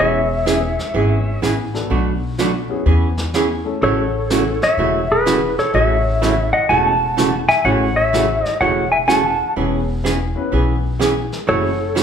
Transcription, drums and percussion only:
0.47 snare medium
0.47 hi-hat pedal medium
0.79 snare soft
0.95 brush sweep soft
1.43 snare medium
1.43 hi-hat pedal soft
1.75 snare soft
1.91 brush sweep medium
2.38 snare medium
2.38 hi-hat pedal medium
2.86 brush sweep soft
3.17 snare soft
3.34 snare medium
3.34 hi-hat pedal medium
3.82 brush sweep soft
4.30 snare medium
4.30 hi-hat pedal medium
4.62 snare soft
4.78 brush sweep soft
5.26 snare medium
5.26 hi-hat pedal medium
5.59 snare soft
5.75 brush sweep medium
6.23 snare medium
6.23 hi-hat pedal medium
6.70 brush sweep soft
7.18 snare medium
7.18 hi-hat pedal medium
7.50 snare soft
7.66 brush sweep soft
8.14 snare medium
8.14 hi-hat pedal medium
8.45 snare soft
8.61 brush sweep soft
9.09 snare medium
9.09 hi-hat pedal medium
9.57 brush sweep soft
10.05 snare medium
10.05 hi-hat pedal medium
10.53 brush sweep soft
11.01 snare medium
11.01 hi-hat pedal medium
11.32 snare soft
11.48 brush sweep medium
11.96 snare medium
11.96 hi-hat pedal medium

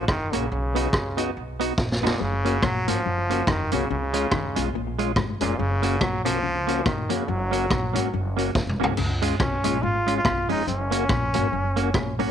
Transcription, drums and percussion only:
0.08 kick loud
0.08 cross-stick loud
0.33 closed hi-hat medium
0.76 closed hi-hat medium
0.93 kick loud
0.93 cross-stick loud
1.18 closed hi-hat medium
1.61 closed hi-hat medium
1.78 kick loud
1.78 snare medium
1.92 snare medium
2.07 snare loud
2.45 closed hi-hat medium
2.63 kick loud
2.63 cross-stick loud
2.88 closed hi-hat loud
3.30 closed hi-hat medium
3.47 kick loud
3.47 cross-stick loud
3.72 closed hi-hat medium
4.14 closed hi-hat medium
4.31 kick loud
4.31 cross-stick loud
4.56 closed hi-hat loud
4.99 closed hi-hat medium
5.16 kick loud
5.16 cross-stick loud
5.41 closed hi-hat medium
5.83 closed hi-hat medium
6.01 kick loud
6.01 cross-stick loud
6.26 closed hi-hat loud
6.68 closed hi-hat medium
6.86 kick loud
6.86 cross-stick loud
7.10 closed hi-hat medium
7.53 closed hi-hat medium
7.71 kick loud
7.71 cross-stick loud
7.95 closed hi-hat loud
8.38 closed hi-hat medium
8.55 kick loud
8.55 snare medium
8.69 mid tom medium
8.83 floor tom loud
8.97 crash medium
9.22 closed hi-hat medium
9.40 kick loud
9.40 cross-stick loud
9.64 closed hi-hat medium
10.08 closed hi-hat medium
10.25 kick loud
10.25 cross-stick loud
10.49 open hi-hat medium
10.67 hi-hat pedal medium
10.92 closed hi-hat medium
11.09 kick loud
11.09 cross-stick loud
11.34 closed hi-hat medium
11.77 closed hi-hat medium
11.94 kick loud
11.94 cross-stick loud
12.19 open hi-hat medium

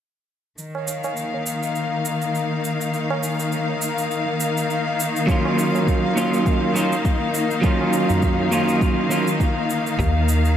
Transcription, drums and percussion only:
0.58 cabasa soft
0.75 tabla na medium
0.88 tabla tin soft
0.88 cabasa medium
1.04 tabla na soft
1.04 cabasa soft
1.17 cabasa soft
1.34 tabla tin soft
1.46 cabasa medium
1.63 cabasa soft
1.75 cabasa soft
2.05 cabasa medium
2.22 cabasa soft
2.35 cabasa soft
2.64 cabasa medium
2.81 cabasa soft
2.94 cabasa soft
3.10 tabla na medium
3.23 tabla tin soft
3.23 cabasa medium
3.39 cabasa soft
3.52 cabasa soft
3.69 tabla tin soft
3.82 cabasa medium
3.98 cabasa soft
4.11 cabasa soft
4.40 cabasa medium
4.57 cabasa soft
4.70 cabasa soft
5.00 cabasa medium
5.16 cabasa soft
5.29 kick medium
5.29 cabasa soft
5.45 tabla na medium
5.59 tabla tin soft
5.59 cabasa medium
5.75 tabla na medium
5.75 cabasa soft
5.87 kick loud
5.87 cabasa soft
6.04 tabla tin soft
6.17 cabasa medium
6.34 cabasa soft
6.46 kick loud
6.46 cabasa soft
6.76 cabasa medium
6.92 cabasa soft
7.05 kick loud
7.05 cabasa soft
7.34 cabasa medium
7.51 cabasa soft
7.64 kick loud
7.64 cabasa soft
7.81 tabla na medium
7.93 tabla tin soft
7.93 cabasa medium
8.10 tabla ge medium
8.10 cabasa soft
8.22 kick loud
8.22 cabasa soft
8.40 tabla tin medium
8.52 cabasa medium
8.69 cabasa soft
8.81 kick loud
8.81 cabasa soft
9.11 cabasa medium
9.28 cabasa soft
9.40 kick loud
9.40 cabasa soft
9.70 cabasa medium
9.87 cabasa soft
9.99 kick medium
9.99 cabasa soft
10.29 cabasa medium
10.45 cabasa soft

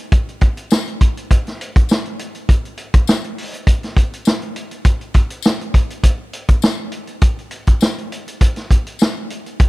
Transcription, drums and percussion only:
0.12 kick loud
0.12 closed hi-hat medium
0.29 closed hi-hat soft
0.41 kick medium
0.41 closed hi-hat medium
0.57 closed hi-hat medium
0.71 snare loud
0.71 tambourine medium
0.87 closed hi-hat soft
1.01 kick medium
1.01 closed hi-hat medium
1.17 closed hi-hat soft
1.31 kick medium
1.31 closed hi-hat medium
1.47 snare soft
1.47 closed hi-hat soft
1.61 closed hi-hat medium
1.76 kick loud
1.76 closed hi-hat medium
1.89 snare loud
1.89 tambourine medium
2.05 closed hi-hat soft
2.19 closed hi-hat medium
2.35 closed hi-hat soft
2.49 kick loud
2.49 closed hi-hat medium
2.65 closed hi-hat soft
2.77 closed hi-hat medium
2.94 kick medium
2.94 closed hi-hat medium
3.07 snare medium
3.07 tambourine medium
3.24 closed hi-hat soft
3.38 open hi-hat medium
3.54 closed hi-hat soft
3.67 kick medium
3.67 closed hi-hat medium
3.83 snare soft
3.83 closed hi-hat soft
3.97 kick medium
3.97 closed hi-hat medium
4.13 closed hi-hat soft
4.25 snare loud
4.25 tambourine medium
4.42 closed hi-hat soft
4.56 closed hi-hat medium
4.71 closed hi-hat soft
4.85 kick loud
4.85 closed hi-hat medium
5.01 closed hi-hat soft
5.14 kick medium
5.14 closed hi-hat medium
5.30 closed hi-hat medium
5.42 snare loud
5.42 tambourine medium
5.61 closed hi-hat soft
5.74 kick medium
5.74 closed hi-hat medium
5.90 closed hi-hat soft
6.03 kick medium
6.03 closed hi-hat medium
6.33 closed hi-hat medium
6.48 kick medium
6.48 closed hi-hat medium
6.62 snare loud
6.62 tambourine medium
6.92 closed hi-hat medium
7.07 closed hi-hat soft
7.21 kick loud
7.21 closed hi-hat medium
7.39 closed hi-hat soft
7.51 closed hi-hat medium
7.67 kick medium
7.67 closed hi-hat medium
7.81 snare medium
7.81 tambourine medium
7.98 closed hi-hat soft
8.12 closed hi-hat medium
8.28 closed hi-hat medium
8.41 kick medium
8.41 closed hi-hat loud
8.56 snare soft
8.56 closed hi-hat soft
8.71 kick medium
8.71 closed hi-hat medium
8.87 closed hi-hat medium
8.99 snare loud
8.99 tambourine medium
9.30 closed hi-hat medium
9.46 closed hi-hat soft
9.60 kick loud
9.60 closed hi-hat medium

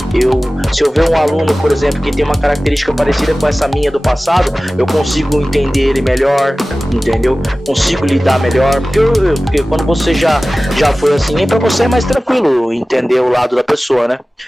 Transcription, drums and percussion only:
0.00 closed hi-hat medium
0.11 kick medium
0.21 closed hi-hat medium
0.32 kick loud
0.32 low woodblock medium
0.43 closed hi-hat medium
0.64 kick loud
0.64 closed hi-hat medium
0.85 closed hi-hat soft
0.96 kick loud
1.06 closed hi-hat medium
1.28 closed hi-hat medium
1.49 snare loud
1.49 clap medium
1.49 closed hi-hat medium
1.60 low woodblock medium
1.70 closed hi-hat medium
1.92 closed hi-hat medium
2.13 closed hi-hat medium
2.34 kick loud
2.34 closed hi-hat medium
2.55 closed hi-hat soft
2.66 kick loud
2.77 closed hi-hat medium
2.98 closed hi-hat medium
3.19 snare loud
3.19 clap medium
3.19 closed hi-hat medium
3.40 closed hi-hat medium
3.51 kick medium
3.62 closed hi-hat medium
3.73 kick loud
3.73 low woodblock medium
3.83 closed hi-hat medium
4.04 kick loud
4.04 closed hi-hat medium
4.26 closed hi-hat soft
4.37 kick loud
4.47 closed hi-hat medium
4.68 closed hi-hat soft
4.89 snare loud
4.89 clap medium
4.89 closed hi-hat medium
5.00 low woodblock medium
5.11 closed hi-hat soft
5.32 closed hi-hat medium
5.53 closed hi-hat medium
5.75 kick loud
5.75 closed hi-hat medium
5.96 closed hi-hat medium
6.07 kick loud
6.17 closed hi-hat medium
6.38 closed hi-hat medium
6.60 snare loud
6.60 clap medium
6.60 closed hi-hat medium
6.81 closed hi-hat medium
6.92 kick medium
7.02 closed hi-hat medium
7.13 kick loud
7.13 low woodblock medium
7.23 closed hi-hat medium
7.45 kick loud
7.45 closed hi-hat medium
7.66 closed hi-hat medium
7.77 kick loud
7.87 closed hi-hat medium
8.09 closed hi-hat medium
8.30 snare loud
8.30 clap medium
8.30 closed hi-hat medium
8.41 low woodblock medium
8.51 closed hi-hat medium
8.72 closed hi-hat medium
8.94 closed hi-hat medium
9.15 kick loud
9.15 closed hi-hat medium
9.36 closed hi-hat medium
9.47 kick loud
9.47 low woodblock medium
9.57 closed hi-hat medium
9.79 closed hi-hat medium
9.79 low woodblock medium
10.00 snare medium
10.00 closed hi-hat medium
10.14 snare medium
10.21 closed hi-hat medium
10.28 kick medium
10.28 snare medium
10.43 snare medium
10.43 closed hi-hat medium
10.54 kick loud
10.54 snare loud
10.54 low woodblock medium
10.64 closed hi-hat medium
10.71 snare loud
10.85 kick loud
10.85 closed hi-hat medium
10.85 crash medium
11.06 closed hi-hat medium
11.17 kick loud
11.28 closed hi-hat medium
11.49 closed hi-hat medium
11.70 snare loud
11.70 clap medium
11.70 closed hi-hat medium
11.81 low woodblock medium
11.92 closed hi-hat medium

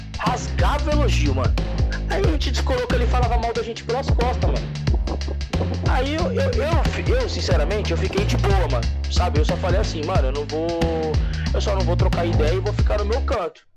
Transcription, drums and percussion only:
0.14 closed hi-hat soft
0.26 snare loud
0.26 closed hi-hat medium
0.48 closed hi-hat soft
0.59 kick medium
0.59 snare soft
0.59 closed hi-hat medium
0.79 closed hi-hat medium
0.92 closed hi-hat medium
1.13 closed hi-hat soft
1.26 closed hi-hat medium
1.44 kick medium
1.44 closed hi-hat medium
1.58 snare loud
1.58 closed hi-hat medium
1.78 kick medium
1.78 closed hi-hat medium
1.92 closed hi-hat medium
2.12 closed hi-hat medium
2.24 kick loud
2.24 closed hi-hat medium
2.44 closed hi-hat medium
2.58 closed hi-hat medium
2.78 closed hi-hat medium
2.90 snare loud
2.90 closed hi-hat medium
3.11 closed hi-hat soft
3.23 kick medium
3.23 closed hi-hat medium
3.43 closed hi-hat medium
3.55 closed hi-hat medium
3.76 closed hi-hat soft
3.89 closed hi-hat medium
4.08 kick medium
4.08 closed hi-hat medium
4.21 snare loud
4.21 closed hi-hat medium
4.42 kick medium
4.42 closed hi-hat medium
4.55 snare soft
4.55 closed hi-hat medium
4.75 closed hi-hat soft
4.87 kick loud
4.87 closed hi-hat medium
5.07 closed hi-hat medium
5.21 closed hi-hat medium
5.41 closed hi-hat medium
5.53 snare loud
5.53 closed hi-hat medium
5.74 closed hi-hat soft
5.86 kick medium
5.86 closed hi-hat medium
6.06 closed hi-hat medium
6.18 closed hi-hat medium
6.40 closed hi-hat soft
6.53 closed hi-hat medium
6.72 kick medium
6.72 closed hi-hat soft
6.85 snare loud
6.85 closed hi-hat loud
7.06 kick medium
7.06 closed hi-hat medium
7.20 closed hi-hat medium
7.39 closed hi-hat medium
7.51 kick loud
7.51 closed hi-hat medium
7.71 closed hi-hat medium
7.85 closed hi-hat medium
8.05 closed hi-hat medium
8.17 snare loud
8.17 closed hi-hat medium
8.39 closed hi-hat soft
8.50 kick loud
8.50 closed hi-hat medium
8.70 closed hi-hat medium
8.83 closed hi-hat medium
9.04 closed hi-hat soft
9.17 closed hi-hat medium
9.35 kick medium
9.35 closed hi-hat medium
9.49 snare loud
9.49 closed hi-hat medium
9.69 kick medium
9.69 closed hi-hat medium
9.83 snare soft
9.83 closed hi-hat medium
10.03 closed hi-hat medium
10.15 kick loud
10.15 closed hi-hat medium
10.35 closed hi-hat medium
10.49 closed hi-hat medium
10.69 closed hi-hat medium
10.82 snare loud
10.82 closed hi-hat medium
11.03 closed hi-hat soft
11.14 kick medium
11.14 snare soft
11.14 closed hi-hat medium
11.33 closed hi-hat medium
11.46 closed hi-hat medium
11.68 closed hi-hat soft
11.80 closed hi-hat medium
11.99 kick medium
11.99 closed hi-hat medium
12.13 snare loud
12.13 closed hi-hat medium
12.33 kick loud
12.33 closed hi-hat medium
12.47 closed hi-hat medium
12.66 closed hi-hat soft
12.79 kick loud
12.79 closed hi-hat medium
12.98 closed hi-hat medium
13.12 closed hi-hat medium
13.32 closed hi-hat soft

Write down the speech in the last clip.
Rasgava elogio, mano. Aí a gente descolocou que ele falava mal da gente pelas costas, mano. Aí eu, eu, eu, eu, sinceramente, eu fiquei de boa, mano. Sabe? Eu só falei assim, mano, eu não vou. Eu só não vou trocar ideia e vou ficar no meu canto.